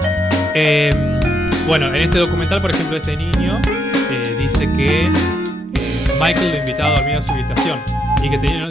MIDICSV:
0, 0, Header, 1, 7, 480
1, 0, Start_track
1, 0, Tempo, 604230
1, 732, Time_signature, 4, 2, 24, 8
1, 6868, End_track
2, 0, Start_track
2, 0, Title_t, "Clean electric guitar"
2, 0, Program_c, 0, 27
2, 33, Note_on_c, 0, 75, 96
2, 489, Note_off_c, 0, 75, 0
2, 516, Note_on_c, 0, 75, 92
2, 971, Note_off_c, 0, 75, 0
2, 991, Note_on_c, 0, 65, 96
2, 1913, Note_off_c, 0, 65, 0
2, 2915, Note_on_c, 0, 70, 100
2, 3603, Note_off_c, 0, 70, 0
2, 3877, Note_on_c, 0, 65, 100
2, 3986, Note_off_c, 0, 65, 0
2, 4002, Note_on_c, 0, 63, 95
2, 4102, Note_off_c, 0, 63, 0
2, 4122, Note_on_c, 0, 65, 108
2, 4340, Note_off_c, 0, 65, 0
2, 4839, Note_on_c, 0, 73, 95
2, 4961, Note_off_c, 0, 73, 0
2, 4961, Note_on_c, 0, 75, 88
2, 5415, Note_off_c, 0, 75, 0
2, 5442, Note_on_c, 0, 77, 83
2, 5662, Note_off_c, 0, 77, 0
2, 5790, Note_on_c, 0, 80, 82
2, 6014, Note_off_c, 0, 80, 0
2, 6032, Note_on_c, 0, 80, 104
2, 6868, Note_off_c, 0, 80, 0
2, 6868, End_track
3, 0, Start_track
3, 0, Title_t, "Horn section"
3, 0, Program_c, 1, 61
3, 0, Note_on_c, 1, 64, 72
3, 0, Note_on_c, 1, 70, 81
3, 0, Note_on_c, 1, 78, 91
3, 697, Note_off_c, 1, 64, 0
3, 697, Note_off_c, 1, 70, 0
3, 697, Note_off_c, 1, 78, 0
3, 730, Note_on_c, 1, 75, 80
3, 731, Note_on_c, 1, 69, 86
3, 734, Note_on_c, 1, 78, 93
3, 2632, Note_off_c, 1, 75, 0
3, 2633, Note_off_c, 1, 69, 0
3, 2634, Note_off_c, 1, 78, 0
3, 2649, Note_on_c, 1, 72, 82
3, 2651, Note_on_c, 1, 70, 73
3, 2653, Note_on_c, 1, 80, 87
3, 3601, Note_off_c, 1, 72, 0
3, 3602, Note_off_c, 1, 70, 0
3, 3603, Note_off_c, 1, 80, 0
3, 3617, Note_on_c, 1, 81, 84
3, 3618, Note_on_c, 1, 78, 71
3, 3620, Note_on_c, 1, 75, 75
3, 4435, Note_off_c, 1, 75, 0
3, 4435, Note_off_c, 1, 78, 0
3, 4435, Note_off_c, 1, 81, 0
3, 4570, Note_on_c, 1, 72, 81
3, 4573, Note_on_c, 1, 68, 69
3, 6868, Note_off_c, 1, 68, 0
3, 6868, Note_off_c, 1, 72, 0
3, 6868, End_track
4, 0, Start_track
4, 0, Title_t, "Clean electric guitar"
4, 0, Program_c, 2, 27
4, 245, Note_on_c, 2, 54, 84
4, 251, Note_on_c, 2, 61, 78
4, 258, Note_on_c, 2, 64, 80
4, 263, Note_on_c, 2, 70, 89
4, 396, Note_off_c, 2, 54, 0
4, 399, Note_off_c, 2, 61, 0
4, 403, Note_off_c, 2, 64, 0
4, 405, Note_off_c, 2, 70, 0
4, 1208, Note_on_c, 2, 53, 72
4, 1216, Note_on_c, 2, 57, 81
4, 1219, Note_on_c, 2, 63, 74
4, 1227, Note_on_c, 2, 66, 89
4, 1358, Note_off_c, 2, 53, 0
4, 1362, Note_off_c, 2, 57, 0
4, 1364, Note_off_c, 2, 63, 0
4, 1367, Note_off_c, 2, 66, 0
4, 2168, Note_on_c, 2, 53, 86
4, 2174, Note_on_c, 2, 57, 90
4, 2179, Note_on_c, 2, 63, 87
4, 2185, Note_on_c, 2, 66, 94
4, 2318, Note_off_c, 2, 53, 0
4, 2321, Note_off_c, 2, 57, 0
4, 2323, Note_off_c, 2, 63, 0
4, 2326, Note_off_c, 2, 66, 0
4, 3127, Note_on_c, 2, 58, 76
4, 3135, Note_on_c, 2, 61, 81
4, 3141, Note_on_c, 2, 68, 80
4, 3145, Note_on_c, 2, 72, 81
4, 3277, Note_off_c, 2, 58, 0
4, 3281, Note_off_c, 2, 61, 0
4, 3284, Note_off_c, 2, 68, 0
4, 3286, Note_off_c, 2, 72, 0
4, 4086, Note_on_c, 2, 53, 78
4, 4092, Note_on_c, 2, 57, 91
4, 4099, Note_on_c, 2, 63, 86
4, 4104, Note_on_c, 2, 66, 82
4, 4236, Note_off_c, 2, 53, 0
4, 4239, Note_off_c, 2, 57, 0
4, 4243, Note_off_c, 2, 63, 0
4, 4246, Note_off_c, 2, 66, 0
4, 5051, Note_on_c, 2, 58, 74
4, 5059, Note_on_c, 2, 61, 81
4, 5063, Note_on_c, 2, 68, 83
4, 5068, Note_on_c, 2, 72, 84
4, 5199, Note_off_c, 2, 58, 0
4, 5203, Note_off_c, 2, 61, 0
4, 5205, Note_off_c, 2, 68, 0
4, 5207, Note_off_c, 2, 72, 0
4, 6010, Note_on_c, 2, 58, 75
4, 6017, Note_on_c, 2, 61, 85
4, 6021, Note_on_c, 2, 68, 82
4, 6025, Note_on_c, 2, 72, 82
4, 6158, Note_off_c, 2, 58, 0
4, 6162, Note_off_c, 2, 61, 0
4, 6164, Note_off_c, 2, 68, 0
4, 6166, Note_off_c, 2, 72, 0
4, 6868, End_track
5, 0, Start_track
5, 0, Title_t, "Reed electric piano"
5, 0, Program_c, 3, 4
5, 0, Note_on_c, 3, 56, 68
5, 0, Note_on_c, 3, 58, 65
5, 0, Note_on_c, 3, 64, 77
5, 695, Note_off_c, 3, 56, 0
5, 701, Note_off_c, 3, 58, 0
5, 709, Note_off_c, 3, 64, 0
5, 717, Note_on_c, 3, 54, 59
5, 730, Note_on_c, 3, 57, 60
5, 743, Note_on_c, 3, 63, 71
5, 2613, Note_off_c, 3, 54, 0
5, 2619, Note_off_c, 3, 57, 0
5, 2626, Note_off_c, 3, 63, 0
5, 2643, Note_on_c, 3, 56, 78
5, 2655, Note_on_c, 3, 60, 69
5, 2669, Note_on_c, 3, 61, 87
5, 3588, Note_off_c, 3, 56, 0
5, 3594, Note_off_c, 3, 60, 0
5, 3600, Note_on_c, 3, 54, 76
5, 3602, Note_off_c, 3, 61, 0
5, 3614, Note_on_c, 3, 57, 67
5, 3626, Note_on_c, 3, 63, 85
5, 4547, Note_off_c, 3, 54, 0
5, 4554, Note_off_c, 3, 57, 0
5, 4556, Note_on_c, 3, 60, 71
5, 4560, Note_off_c, 3, 63, 0
5, 4568, Note_on_c, 3, 61, 63
5, 4584, Note_on_c, 3, 68, 75
5, 6452, Note_off_c, 3, 60, 0
5, 6458, Note_off_c, 3, 61, 0
5, 6465, Note_off_c, 3, 68, 0
5, 6482, Note_on_c, 3, 60, 64
5, 6497, Note_on_c, 3, 61, 55
5, 6511, Note_on_c, 3, 68, 68
5, 6868, Note_off_c, 3, 60, 0
5, 6868, Note_off_c, 3, 61, 0
5, 6868, Note_off_c, 3, 68, 0
5, 6868, End_track
6, 0, Start_track
6, 0, Title_t, "Fingered electric bass"
6, 0, Program_c, 4, 33
6, 4, Note_on_c, 4, 42, 92
6, 122, Note_off_c, 4, 42, 0
6, 132, Note_on_c, 4, 42, 83
6, 355, Note_off_c, 4, 42, 0
6, 728, Note_on_c, 4, 29, 102
6, 1543, Note_off_c, 4, 29, 0
6, 1569, Note_on_c, 4, 39, 88
6, 1679, Note_off_c, 4, 39, 0
6, 1813, Note_on_c, 4, 29, 101
6, 1921, Note_off_c, 4, 29, 0
6, 1930, Note_on_c, 4, 29, 93
6, 2152, Note_off_c, 4, 29, 0
6, 2410, Note_on_c, 4, 29, 98
6, 2525, Note_off_c, 4, 29, 0
6, 2535, Note_on_c, 4, 29, 89
6, 2642, Note_off_c, 4, 29, 0
6, 2650, Note_on_c, 4, 34, 106
6, 2872, Note_off_c, 4, 34, 0
6, 3496, Note_on_c, 4, 31, 92
6, 3603, Note_off_c, 4, 31, 0
6, 3609, Note_on_c, 4, 29, 109
6, 3725, Note_off_c, 4, 29, 0
6, 3739, Note_on_c, 4, 39, 102
6, 3844, Note_off_c, 4, 39, 0
6, 3852, Note_on_c, 4, 41, 93
6, 3967, Note_off_c, 4, 41, 0
6, 3976, Note_on_c, 4, 41, 88
6, 4197, Note_off_c, 4, 41, 0
6, 4569, Note_on_c, 4, 34, 89
6, 5383, Note_off_c, 4, 34, 0
6, 5413, Note_on_c, 4, 43, 87
6, 5521, Note_off_c, 4, 43, 0
6, 5658, Note_on_c, 4, 34, 97
6, 5763, Note_off_c, 4, 34, 0
6, 5771, Note_on_c, 4, 34, 89
6, 5992, Note_off_c, 4, 34, 0
6, 6250, Note_on_c, 4, 34, 94
6, 6365, Note_off_c, 4, 34, 0
6, 6377, Note_on_c, 4, 34, 86
6, 6483, Note_off_c, 4, 34, 0
6, 6491, Note_on_c, 4, 32, 97
6, 6712, Note_off_c, 4, 32, 0
6, 6868, End_track
7, 0, Start_track
7, 0, Title_t, "Drums"
7, 12, Note_on_c, 9, 42, 63
7, 92, Note_off_c, 9, 42, 0
7, 249, Note_on_c, 9, 42, 84
7, 249, Note_on_c, 9, 54, 109
7, 259, Note_on_c, 9, 38, 110
7, 329, Note_off_c, 9, 42, 0
7, 329, Note_off_c, 9, 54, 0
7, 338, Note_off_c, 9, 38, 0
7, 488, Note_on_c, 9, 42, 67
7, 567, Note_off_c, 9, 42, 0
7, 726, Note_on_c, 9, 42, 78
7, 728, Note_on_c, 9, 36, 104
7, 806, Note_off_c, 9, 42, 0
7, 808, Note_off_c, 9, 36, 0
7, 967, Note_on_c, 9, 42, 67
7, 968, Note_on_c, 9, 36, 89
7, 1046, Note_off_c, 9, 42, 0
7, 1048, Note_off_c, 9, 36, 0
7, 1204, Note_on_c, 9, 42, 92
7, 1204, Note_on_c, 9, 54, 112
7, 1214, Note_on_c, 9, 38, 112
7, 1284, Note_off_c, 9, 42, 0
7, 1284, Note_off_c, 9, 54, 0
7, 1293, Note_off_c, 9, 38, 0
7, 1446, Note_on_c, 9, 42, 60
7, 1525, Note_off_c, 9, 42, 0
7, 1685, Note_on_c, 9, 42, 83
7, 1687, Note_on_c, 9, 36, 93
7, 1764, Note_off_c, 9, 42, 0
7, 1766, Note_off_c, 9, 36, 0
7, 1925, Note_on_c, 9, 42, 57
7, 2005, Note_off_c, 9, 42, 0
7, 2167, Note_on_c, 9, 42, 86
7, 2167, Note_on_c, 9, 54, 111
7, 2177, Note_on_c, 9, 38, 114
7, 2247, Note_off_c, 9, 42, 0
7, 2247, Note_off_c, 9, 54, 0
7, 2256, Note_off_c, 9, 38, 0
7, 2409, Note_on_c, 9, 42, 64
7, 2489, Note_off_c, 9, 42, 0
7, 2649, Note_on_c, 9, 42, 77
7, 2650, Note_on_c, 9, 36, 108
7, 2728, Note_off_c, 9, 42, 0
7, 2729, Note_off_c, 9, 36, 0
7, 2887, Note_on_c, 9, 42, 64
7, 2890, Note_on_c, 9, 36, 86
7, 2967, Note_off_c, 9, 42, 0
7, 2969, Note_off_c, 9, 36, 0
7, 3128, Note_on_c, 9, 42, 90
7, 3128, Note_on_c, 9, 54, 112
7, 3137, Note_on_c, 9, 38, 121
7, 3207, Note_off_c, 9, 42, 0
7, 3207, Note_off_c, 9, 54, 0
7, 3217, Note_off_c, 9, 38, 0
7, 3371, Note_on_c, 9, 42, 63
7, 3450, Note_off_c, 9, 42, 0
7, 3612, Note_on_c, 9, 36, 94
7, 3613, Note_on_c, 9, 42, 96
7, 3691, Note_off_c, 9, 36, 0
7, 3692, Note_off_c, 9, 42, 0
7, 3852, Note_on_c, 9, 42, 61
7, 3932, Note_off_c, 9, 42, 0
7, 4093, Note_on_c, 9, 42, 91
7, 4093, Note_on_c, 9, 54, 115
7, 4102, Note_on_c, 9, 38, 116
7, 4172, Note_off_c, 9, 42, 0
7, 4172, Note_off_c, 9, 54, 0
7, 4182, Note_off_c, 9, 38, 0
7, 4332, Note_on_c, 9, 42, 69
7, 4411, Note_off_c, 9, 42, 0
7, 4573, Note_on_c, 9, 36, 100
7, 4573, Note_on_c, 9, 49, 98
7, 4652, Note_off_c, 9, 36, 0
7, 4652, Note_off_c, 9, 49, 0
7, 4813, Note_on_c, 9, 36, 83
7, 4815, Note_on_c, 9, 42, 62
7, 4893, Note_off_c, 9, 36, 0
7, 4894, Note_off_c, 9, 42, 0
7, 5055, Note_on_c, 9, 42, 88
7, 5055, Note_on_c, 9, 54, 112
7, 5064, Note_on_c, 9, 38, 112
7, 5134, Note_off_c, 9, 42, 0
7, 5134, Note_off_c, 9, 54, 0
7, 5144, Note_off_c, 9, 38, 0
7, 5295, Note_on_c, 9, 42, 61
7, 5374, Note_off_c, 9, 42, 0
7, 5534, Note_on_c, 9, 36, 88
7, 5536, Note_on_c, 9, 42, 78
7, 5613, Note_off_c, 9, 36, 0
7, 5615, Note_off_c, 9, 42, 0
7, 5775, Note_on_c, 9, 42, 54
7, 5854, Note_off_c, 9, 42, 0
7, 6013, Note_on_c, 9, 42, 81
7, 6013, Note_on_c, 9, 54, 114
7, 6022, Note_on_c, 9, 38, 112
7, 6092, Note_off_c, 9, 42, 0
7, 6092, Note_off_c, 9, 54, 0
7, 6102, Note_off_c, 9, 38, 0
7, 6254, Note_on_c, 9, 42, 60
7, 6333, Note_off_c, 9, 42, 0
7, 6490, Note_on_c, 9, 42, 77
7, 6492, Note_on_c, 9, 36, 108
7, 6569, Note_off_c, 9, 42, 0
7, 6572, Note_off_c, 9, 36, 0
7, 6729, Note_on_c, 9, 42, 63
7, 6732, Note_on_c, 9, 36, 80
7, 6809, Note_off_c, 9, 42, 0
7, 6811, Note_off_c, 9, 36, 0
7, 6868, End_track
0, 0, End_of_file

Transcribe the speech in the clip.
Eh, bueno, en este documental, por ejemplo, este niño eh, dice que eh, Michael lo invitaba a dormir a su habitación y que tenían una